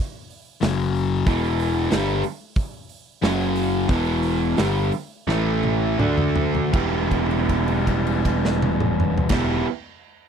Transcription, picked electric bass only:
0.63 1.23 F#1 medium
1.27 1.87 E1 loud
1.93 2.22 G1 medium
3.23 3.86 F#1 medium
3.89 4.54 E1 loud
4.58 4.90 G1 medium
5.27 5.95 A1 loud
6.00 6.70 D2 medium
6.74 9.18 E1 loud
9.30 9.62 E1 medium

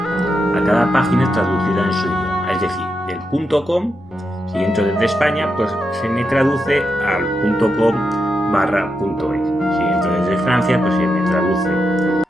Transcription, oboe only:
0.05 0.30 B4 medium
0.28 0.75 A#4 medium
0.74 1.21 G#4 medium
1.21 3.12 F#4 medium
4.54 4.98 E5 medium
4.96 5.83 D#5 medium
5.82 6.65 C#5 medium
6.66 7.53 B4 medium
7.51 7.94 A#4 medium
7.93 8.76 G#4 soft
9.60 10.03 F5 medium
10.02 10.84 D#5 medium
10.83 11.64 C#5 medium
11.65 12.24 B4 medium

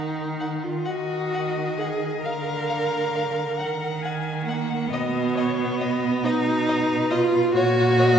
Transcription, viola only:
0.00 0.65 D#4 medium
0.63 0.88 F4 medium
0.87 1.79 F#4 medium
1.78 2.22 G#4 medium
2.23 3.99 A#4 medium
4.44 4.89 A#3 medium
4.87 6.25 B3 medium
6.23 7.12 D#4 medium
7.10 7.53 F4 medium
7.54 8.18 F#4 loud

